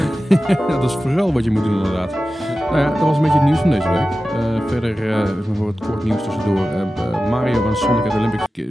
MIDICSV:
0, 0, Header, 1, 5, 480
1, 0, Start_track
1, 0, Key_signature, 3, "minor"
1, 0, Tempo, 284630
1, 693, Time_signature, 4, 2, 24, 8
1, 14267, End_track
2, 0, Start_track
2, 0, Title_t, "Grand piano"
2, 0, Program_c, 0, 0
2, 0, Note_on_c, 0, 57, 62
2, 0, Note_on_c, 0, 73, 81
2, 9, Note_on_c, 0, 61, 61
2, 10, Note_on_c, 0, 64, 57
2, 24, Note_on_c, 0, 68, 67
2, 181, Note_off_c, 0, 73, 0
2, 183, Note_off_c, 0, 57, 0
2, 188, Note_off_c, 0, 61, 0
2, 189, Note_off_c, 0, 64, 0
2, 196, Note_off_c, 0, 68, 0
2, 533, Note_on_c, 0, 76, 85
2, 542, Note_on_c, 0, 68, 61
2, 697, Note_off_c, 0, 76, 0
2, 702, Note_off_c, 0, 68, 0
2, 760, Note_on_c, 0, 77, 89
2, 761, Note_on_c, 0, 68, 68
2, 980, Note_on_c, 0, 59, 66
2, 994, Note_off_c, 0, 68, 0
2, 995, Note_on_c, 0, 62, 63
2, 1002, Note_on_c, 0, 65, 68
2, 1019, Note_on_c, 0, 68, 73
2, 1613, Note_off_c, 0, 59, 0
2, 1621, Note_off_c, 0, 62, 0
2, 1625, Note_off_c, 0, 65, 0
2, 1633, Note_off_c, 0, 68, 0
2, 2098, Note_off_c, 0, 77, 0
2, 2616, Note_on_c, 0, 57, 57
2, 2617, Note_on_c, 0, 61, 51
2, 2626, Note_on_c, 0, 64, 56
2, 2631, Note_on_c, 0, 68, 66
2, 3111, Note_on_c, 0, 73, 76
2, 3121, Note_off_c, 0, 61, 0
2, 3146, Note_on_c, 0, 61, 61
2, 3195, Note_off_c, 0, 73, 0
2, 3231, Note_off_c, 0, 61, 0
2, 3324, Note_off_c, 0, 57, 0
2, 3329, Note_off_c, 0, 64, 0
2, 3331, Note_off_c, 0, 68, 0
2, 3432, Note_on_c, 0, 74, 73
2, 3477, Note_on_c, 0, 62, 57
2, 3586, Note_off_c, 0, 74, 0
2, 3597, Note_on_c, 0, 76, 93
2, 3610, Note_off_c, 0, 62, 0
2, 3643, Note_on_c, 0, 64, 64
2, 3648, Note_on_c, 0, 73, 69
2, 3658, Note_on_c, 0, 69, 61
2, 3852, Note_off_c, 0, 76, 0
2, 3877, Note_off_c, 0, 64, 0
2, 3877, Note_on_c, 0, 76, 61
2, 3880, Note_off_c, 0, 73, 0
2, 3885, Note_off_c, 0, 69, 0
2, 3933, Note_on_c, 0, 64, 58
2, 4040, Note_off_c, 0, 76, 0
2, 4065, Note_on_c, 0, 76, 85
2, 4077, Note_off_c, 0, 64, 0
2, 4117, Note_on_c, 0, 64, 66
2, 4319, Note_on_c, 0, 78, 92
2, 4326, Note_off_c, 0, 76, 0
2, 4354, Note_off_c, 0, 64, 0
2, 4400, Note_on_c, 0, 74, 68
2, 4402, Note_on_c, 0, 66, 67
2, 4402, Note_on_c, 0, 69, 63
2, 4512, Note_on_c, 0, 56, 61
2, 4527, Note_on_c, 0, 60, 63
2, 4531, Note_on_c, 0, 61, 57
2, 4531, Note_on_c, 0, 65, 65
2, 4781, Note_off_c, 0, 56, 0
2, 4789, Note_off_c, 0, 60, 0
2, 4790, Note_off_c, 0, 61, 0
2, 4791, Note_off_c, 0, 65, 0
2, 4808, Note_on_c, 0, 57, 57
2, 4815, Note_off_c, 0, 66, 0
2, 4815, Note_on_c, 0, 61, 52
2, 4828, Note_on_c, 0, 62, 56
2, 4840, Note_on_c, 0, 66, 62
2, 4953, Note_off_c, 0, 78, 0
2, 4980, Note_on_c, 0, 81, 91
2, 4997, Note_off_c, 0, 74, 0
2, 4998, Note_off_c, 0, 69, 0
2, 5051, Note_on_c, 0, 74, 67
2, 5057, Note_on_c, 0, 69, 65
2, 5236, Note_off_c, 0, 57, 0
2, 5240, Note_off_c, 0, 61, 0
2, 5246, Note_off_c, 0, 62, 0
2, 5252, Note_off_c, 0, 66, 0
2, 5445, Note_off_c, 0, 81, 0
2, 5471, Note_on_c, 0, 81, 101
2, 5479, Note_off_c, 0, 74, 0
2, 5482, Note_off_c, 0, 69, 0
2, 5558, Note_on_c, 0, 69, 70
2, 5562, Note_on_c, 0, 78, 79
2, 5571, Note_on_c, 0, 74, 74
2, 5748, Note_off_c, 0, 81, 0
2, 5759, Note_on_c, 0, 80, 80
2, 5795, Note_off_c, 0, 69, 0
2, 5797, Note_off_c, 0, 78, 0
2, 5802, Note_off_c, 0, 74, 0
2, 5847, Note_on_c, 0, 68, 58
2, 5931, Note_on_c, 0, 78, 92
2, 5948, Note_off_c, 0, 80, 0
2, 5994, Note_off_c, 0, 68, 0
2, 6023, Note_on_c, 0, 66, 66
2, 6029, Note_on_c, 0, 74, 67
2, 6415, Note_on_c, 0, 76, 100
2, 6446, Note_off_c, 0, 66, 0
2, 6447, Note_off_c, 0, 78, 0
2, 6449, Note_off_c, 0, 74, 0
2, 6497, Note_on_c, 0, 64, 74
2, 6498, Note_on_c, 0, 73, 80
2, 6499, Note_on_c, 0, 69, 72
2, 6672, Note_on_c, 0, 78, 101
2, 6731, Note_off_c, 0, 76, 0
2, 6739, Note_off_c, 0, 69, 0
2, 6744, Note_off_c, 0, 64, 0
2, 6745, Note_off_c, 0, 73, 0
2, 6763, Note_on_c, 0, 66, 71
2, 6765, Note_on_c, 0, 69, 61
2, 7018, Note_off_c, 0, 78, 0
2, 7046, Note_on_c, 0, 72, 59
2, 7067, Note_off_c, 0, 66, 0
2, 7068, Note_off_c, 0, 69, 0
2, 7163, Note_on_c, 0, 73, 91
2, 7205, Note_off_c, 0, 72, 0
2, 7237, Note_on_c, 0, 69, 54
2, 7240, Note_on_c, 0, 61, 52
2, 7668, Note_off_c, 0, 61, 0
2, 7684, Note_on_c, 0, 57, 55
2, 7693, Note_on_c, 0, 61, 64
2, 7711, Note_on_c, 0, 64, 58
2, 7712, Note_on_c, 0, 68, 71
2, 7865, Note_off_c, 0, 57, 0
2, 7870, Note_off_c, 0, 61, 0
2, 7879, Note_off_c, 0, 64, 0
2, 7879, Note_off_c, 0, 68, 0
2, 8631, Note_on_c, 0, 57, 61
2, 8644, Note_on_c, 0, 61, 64
2, 8648, Note_on_c, 0, 64, 60
2, 8652, Note_on_c, 0, 68, 73
2, 8819, Note_off_c, 0, 57, 0
2, 8826, Note_off_c, 0, 61, 0
2, 8828, Note_off_c, 0, 64, 0
2, 8830, Note_off_c, 0, 68, 0
2, 9046, Note_off_c, 0, 73, 0
2, 9083, Note_off_c, 0, 69, 0
2, 9791, Note_on_c, 0, 57, 60
2, 9796, Note_on_c, 0, 61, 49
2, 9807, Note_on_c, 0, 64, 45
2, 9816, Note_on_c, 0, 68, 63
2, 10062, Note_off_c, 0, 57, 0
2, 10065, Note_off_c, 0, 61, 0
2, 10070, Note_off_c, 0, 64, 0
2, 10075, Note_off_c, 0, 68, 0
2, 10277, Note_on_c, 0, 58, 63
2, 10287, Note_on_c, 0, 62, 53
2, 10296, Note_on_c, 0, 63, 59
2, 10299, Note_on_c, 0, 67, 68
2, 10545, Note_off_c, 0, 58, 0
2, 10550, Note_off_c, 0, 62, 0
2, 10555, Note_off_c, 0, 63, 0
2, 10556, Note_off_c, 0, 67, 0
2, 10572, Note_on_c, 0, 57, 51
2, 10580, Note_on_c, 0, 61, 51
2, 10581, Note_on_c, 0, 62, 55
2, 10600, Note_on_c, 0, 66, 60
2, 10778, Note_on_c, 0, 74, 77
2, 10795, Note_off_c, 0, 62, 0
2, 10820, Note_on_c, 0, 62, 57
2, 11000, Note_off_c, 0, 57, 0
2, 11005, Note_off_c, 0, 61, 0
2, 11014, Note_off_c, 0, 66, 0
2, 11067, Note_off_c, 0, 62, 0
2, 11073, Note_off_c, 0, 74, 0
2, 11073, Note_on_c, 0, 78, 89
2, 11104, Note_on_c, 0, 74, 54
2, 11113, Note_on_c, 0, 66, 67
2, 11694, Note_off_c, 0, 78, 0
2, 11711, Note_off_c, 0, 74, 0
2, 11715, Note_off_c, 0, 66, 0
2, 11751, Note_on_c, 0, 78, 92
2, 11774, Note_on_c, 0, 66, 66
2, 11835, Note_off_c, 0, 78, 0
2, 11859, Note_off_c, 0, 66, 0
2, 12034, Note_on_c, 0, 80, 89
2, 12069, Note_on_c, 0, 74, 63
2, 12070, Note_on_c, 0, 68, 66
2, 12492, Note_on_c, 0, 57, 59
2, 12492, Note_on_c, 0, 61, 63
2, 12509, Note_on_c, 0, 62, 57
2, 12518, Note_on_c, 0, 66, 71
2, 12655, Note_off_c, 0, 80, 0
2, 12671, Note_off_c, 0, 57, 0
2, 12671, Note_off_c, 0, 61, 0
2, 12674, Note_off_c, 0, 68, 0
2, 12674, Note_off_c, 0, 74, 0
2, 12680, Note_off_c, 0, 62, 0
2, 12684, Note_off_c, 0, 66, 0
2, 12714, Note_on_c, 0, 83, 93
2, 12747, Note_on_c, 0, 71, 81
2, 12974, Note_off_c, 0, 83, 0
2, 12992, Note_off_c, 0, 71, 0
2, 13010, Note_on_c, 0, 83, 93
2, 13053, Note_on_c, 0, 71, 78
2, 13167, Note_off_c, 0, 83, 0
2, 13171, Note_on_c, 0, 57, 69
2, 13178, Note_on_c, 0, 61, 68
2, 13181, Note_on_c, 0, 62, 65
2, 13188, Note_off_c, 0, 71, 0
2, 13193, Note_on_c, 0, 83, 107
2, 13197, Note_on_c, 0, 66, 70
2, 13213, Note_on_c, 0, 71, 82
2, 13216, Note_on_c, 0, 74, 70
2, 13216, Note_on_c, 0, 78, 69
2, 13433, Note_off_c, 0, 57, 0
2, 13437, Note_off_c, 0, 61, 0
2, 13438, Note_off_c, 0, 62, 0
2, 13446, Note_off_c, 0, 66, 0
2, 13643, Note_off_c, 0, 71, 0
2, 13644, Note_off_c, 0, 74, 0
2, 13644, Note_off_c, 0, 78, 0
2, 13661, Note_on_c, 0, 80, 97
2, 13679, Note_off_c, 0, 83, 0
2, 13686, Note_on_c, 0, 68, 73
2, 13906, Note_off_c, 0, 80, 0
2, 13931, Note_on_c, 0, 80, 84
2, 13940, Note_off_c, 0, 68, 0
2, 13970, Note_on_c, 0, 68, 67
2, 14116, Note_off_c, 0, 80, 0
2, 14137, Note_off_c, 0, 68, 0
2, 14142, Note_on_c, 0, 78, 102
2, 14171, Note_on_c, 0, 69, 83
2, 14178, Note_on_c, 0, 66, 71
2, 14183, Note_on_c, 0, 73, 82
2, 14267, Note_off_c, 0, 66, 0
2, 14267, Note_off_c, 0, 69, 0
2, 14267, Note_off_c, 0, 73, 0
2, 14267, Note_off_c, 0, 78, 0
2, 14267, End_track
3, 0, Start_track
3, 0, Title_t, "Upright bass"
3, 0, Program_c, 1, 32
3, 0, Note_on_c, 1, 33, 86
3, 180, Note_off_c, 1, 33, 0
3, 190, Note_on_c, 1, 35, 85
3, 667, Note_off_c, 1, 35, 0
3, 676, Note_on_c, 1, 37, 87
3, 951, Note_off_c, 1, 37, 0
3, 1173, Note_on_c, 1, 35, 89
3, 1638, Note_off_c, 1, 35, 0
3, 1647, Note_on_c, 1, 38, 81
3, 2115, Note_off_c, 1, 38, 0
3, 2150, Note_on_c, 1, 37, 86
3, 2607, Note_off_c, 1, 37, 0
3, 2619, Note_on_c, 1, 42, 80
3, 3081, Note_off_c, 1, 42, 0
3, 3088, Note_on_c, 1, 38, 85
3, 3544, Note_off_c, 1, 38, 0
3, 3555, Note_on_c, 1, 37, 80
3, 4016, Note_off_c, 1, 37, 0
3, 4027, Note_on_c, 1, 33, 84
3, 4489, Note_off_c, 1, 33, 0
3, 4499, Note_on_c, 1, 35, 86
3, 4969, Note_off_c, 1, 35, 0
3, 4979, Note_on_c, 1, 33, 90
3, 5262, Note_off_c, 1, 33, 0
3, 5454, Note_on_c, 1, 30, 80
3, 5938, Note_off_c, 1, 30, 0
3, 5946, Note_on_c, 1, 28, 88
3, 6420, Note_off_c, 1, 28, 0
3, 6430, Note_on_c, 1, 30, 82
3, 6895, Note_off_c, 1, 30, 0
3, 6905, Note_on_c, 1, 33, 88
3, 7384, Note_off_c, 1, 33, 0
3, 7393, Note_on_c, 1, 37, 85
3, 7869, Note_off_c, 1, 37, 0
3, 7885, Note_on_c, 1, 40, 91
3, 8355, Note_off_c, 1, 40, 0
3, 8363, Note_on_c, 1, 45, 86
3, 8834, Note_off_c, 1, 45, 0
3, 8842, Note_on_c, 1, 44, 91
3, 9314, Note_off_c, 1, 44, 0
3, 9339, Note_on_c, 1, 42, 86
3, 9803, Note_off_c, 1, 42, 0
3, 9826, Note_on_c, 1, 40, 91
3, 10286, Note_off_c, 1, 40, 0
3, 10296, Note_on_c, 1, 47, 87
3, 10761, Note_off_c, 1, 47, 0
3, 10773, Note_on_c, 1, 44, 96
3, 11240, Note_off_c, 1, 44, 0
3, 11257, Note_on_c, 1, 42, 74
3, 11717, Note_off_c, 1, 42, 0
3, 11728, Note_on_c, 1, 40, 92
3, 12190, Note_off_c, 1, 40, 0
3, 12200, Note_on_c, 1, 38, 86
3, 12674, Note_off_c, 1, 38, 0
3, 12685, Note_on_c, 1, 37, 94
3, 13156, Note_off_c, 1, 37, 0
3, 13170, Note_on_c, 1, 35, 82
3, 13639, Note_off_c, 1, 35, 0
3, 13655, Note_on_c, 1, 33, 87
3, 14121, Note_off_c, 1, 33, 0
3, 14132, Note_on_c, 1, 30, 90
3, 14267, Note_off_c, 1, 30, 0
3, 14267, End_track
4, 0, Start_track
4, 0, Title_t, "Muted upright bass strokes"
4, 989, Note_on_c, 9, 29, 37
4, 1158, Note_off_c, 9, 29, 0
4, 5271, Note_on_c, 9, 29, 39
4, 5439, Note_off_c, 9, 29, 0
4, 14267, End_track
5, 0, Start_track
5, 0, Title_t, "Drums"
5, 205, Note_on_c, 9, 44, 52
5, 209, Note_on_c, 9, 38, 61
5, 374, Note_off_c, 9, 44, 0
5, 377, Note_off_c, 9, 38, 0
5, 513, Note_on_c, 9, 38, 40
5, 682, Note_off_c, 9, 38, 0
5, 699, Note_on_c, 9, 25, 43
5, 699, Note_on_c, 9, 38, 43
5, 867, Note_off_c, 9, 38, 0
5, 1184, Note_on_c, 9, 44, 58
5, 1188, Note_on_c, 9, 38, 61
5, 1353, Note_off_c, 9, 44, 0
5, 1356, Note_off_c, 9, 38, 0
5, 1671, Note_off_c, 9, 25, 0
5, 1671, Note_on_c, 9, 25, 45
5, 1671, Note_on_c, 9, 38, 40
5, 1840, Note_off_c, 9, 38, 0
5, 2132, Note_on_c, 9, 44, 51
5, 2135, Note_on_c, 9, 47, 50
5, 2301, Note_off_c, 9, 44, 0
5, 2304, Note_off_c, 9, 47, 0
5, 2436, Note_on_c, 9, 47, 65
5, 2604, Note_off_c, 9, 47, 0
5, 2625, Note_off_c, 9, 25, 0
5, 2625, Note_on_c, 9, 25, 49
5, 2625, Note_on_c, 9, 36, 70
5, 2625, Note_on_c, 9, 38, 39
5, 2625, Note_on_c, 9, 49, 74
5, 2793, Note_off_c, 9, 36, 0
5, 2794, Note_off_c, 9, 38, 0
5, 2794, Note_off_c, 9, 49, 0
5, 3099, Note_on_c, 9, 44, 56
5, 3102, Note_on_c, 9, 38, 58
5, 3268, Note_off_c, 9, 44, 0
5, 3271, Note_off_c, 9, 38, 0
5, 3575, Note_off_c, 9, 25, 0
5, 3575, Note_on_c, 9, 25, 49
5, 3575, Note_on_c, 9, 38, 38
5, 3744, Note_off_c, 9, 38, 0
5, 4039, Note_on_c, 9, 44, 51
5, 4043, Note_on_c, 9, 38, 60
5, 4208, Note_off_c, 9, 44, 0
5, 4211, Note_off_c, 9, 38, 0
5, 4316, Note_on_c, 9, 51, 73
5, 4335, Note_on_c, 9, 36, 74
5, 4485, Note_off_c, 9, 51, 0
5, 4503, Note_off_c, 9, 36, 0
5, 4523, Note_off_c, 9, 25, 0
5, 4523, Note_on_c, 9, 25, 46
5, 5015, Note_on_c, 9, 44, 47
5, 5018, Note_on_c, 9, 38, 60
5, 5184, Note_off_c, 9, 44, 0
5, 5187, Note_off_c, 9, 38, 0
5, 5297, Note_on_c, 9, 38, 35
5, 5466, Note_off_c, 9, 38, 0
5, 5496, Note_off_c, 9, 25, 0
5, 5496, Note_on_c, 9, 25, 52
5, 5496, Note_on_c, 9, 38, 37
5, 5665, Note_off_c, 9, 38, 0
5, 5971, Note_on_c, 9, 44, 65
5, 5974, Note_on_c, 9, 38, 64
5, 6139, Note_off_c, 9, 44, 0
5, 6143, Note_off_c, 9, 38, 0
5, 6264, Note_on_c, 9, 38, 36
5, 6433, Note_off_c, 9, 38, 0
5, 6451, Note_off_c, 9, 25, 0
5, 6451, Note_on_c, 9, 25, 43
5, 6451, Note_on_c, 9, 38, 42
5, 6620, Note_off_c, 9, 38, 0
5, 6930, Note_on_c, 9, 44, 60
5, 6933, Note_on_c, 9, 38, 55
5, 7099, Note_off_c, 9, 44, 0
5, 7102, Note_off_c, 9, 38, 0
5, 7221, Note_on_c, 9, 38, 37
5, 7390, Note_off_c, 9, 38, 0
5, 7426, Note_off_c, 9, 25, 0
5, 7426, Note_on_c, 9, 25, 44
5, 7426, Note_on_c, 9, 38, 43
5, 7594, Note_off_c, 9, 38, 0
5, 7886, Note_on_c, 9, 44, 62
5, 7889, Note_on_c, 9, 38, 60
5, 8055, Note_off_c, 9, 44, 0
5, 8058, Note_off_c, 9, 38, 0
5, 8370, Note_off_c, 9, 25, 0
5, 8370, Note_on_c, 9, 25, 44
5, 8370, Note_on_c, 9, 38, 42
5, 8539, Note_off_c, 9, 38, 0
5, 8864, Note_on_c, 9, 44, 55
5, 8867, Note_on_c, 9, 38, 63
5, 9033, Note_off_c, 9, 44, 0
5, 9036, Note_off_c, 9, 38, 0
5, 9148, Note_on_c, 9, 38, 35
5, 9316, Note_off_c, 9, 38, 0
5, 9350, Note_off_c, 9, 25, 0
5, 9350, Note_on_c, 9, 25, 41
5, 9350, Note_on_c, 9, 38, 41
5, 9518, Note_off_c, 9, 38, 0
5, 9818, Note_on_c, 9, 44, 50
5, 9821, Note_on_c, 9, 38, 58
5, 9986, Note_off_c, 9, 44, 0
5, 9990, Note_off_c, 9, 38, 0
5, 10109, Note_on_c, 9, 38, 37
5, 10278, Note_off_c, 9, 38, 0
5, 10294, Note_off_c, 9, 25, 0
5, 10294, Note_on_c, 9, 25, 47
5, 10294, Note_on_c, 9, 38, 46
5, 10463, Note_off_c, 9, 38, 0
5, 10781, Note_on_c, 9, 44, 61
5, 10785, Note_on_c, 9, 38, 61
5, 10950, Note_off_c, 9, 44, 0
5, 10954, Note_off_c, 9, 38, 0
5, 11060, Note_on_c, 9, 51, 74
5, 11067, Note_on_c, 9, 36, 73
5, 11229, Note_off_c, 9, 51, 0
5, 11236, Note_off_c, 9, 36, 0
5, 11269, Note_off_c, 9, 25, 0
5, 11269, Note_on_c, 9, 25, 39
5, 11738, Note_on_c, 9, 44, 54
5, 11742, Note_on_c, 9, 38, 57
5, 11907, Note_off_c, 9, 44, 0
5, 11910, Note_off_c, 9, 38, 0
5, 12235, Note_off_c, 9, 25, 0
5, 12235, Note_on_c, 9, 25, 45
5, 12235, Note_on_c, 9, 38, 42
5, 12404, Note_off_c, 9, 38, 0
5, 12705, Note_on_c, 9, 44, 61
5, 12708, Note_on_c, 9, 38, 67
5, 12873, Note_off_c, 9, 44, 0
5, 12877, Note_off_c, 9, 38, 0
5, 12993, Note_on_c, 9, 38, 32
5, 13162, Note_off_c, 9, 38, 0
5, 13200, Note_off_c, 9, 25, 0
5, 13200, Note_on_c, 9, 25, 48
5, 13200, Note_on_c, 9, 38, 38
5, 13368, Note_off_c, 9, 38, 0
5, 13662, Note_on_c, 9, 44, 51
5, 13665, Note_on_c, 9, 38, 64
5, 13830, Note_off_c, 9, 44, 0
5, 13834, Note_off_c, 9, 38, 0
5, 13956, Note_on_c, 9, 38, 34
5, 14125, Note_off_c, 9, 38, 0
5, 14142, Note_off_c, 9, 25, 0
5, 14142, Note_on_c, 9, 25, 44
5, 14142, Note_on_c, 9, 38, 48
5, 14267, Note_off_c, 9, 25, 0
5, 14267, Note_off_c, 9, 38, 0
5, 14267, End_track
0, 0, End_of_file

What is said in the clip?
ja, dat is vooral wat je moet doen inderdaad. Ja. Nou ja, dat was een beetje het nieuws van deze week. Eh, verder eh, is nog wat kort nieuws tussendoor. Eh, eh, Mario en Sonic at Olympic,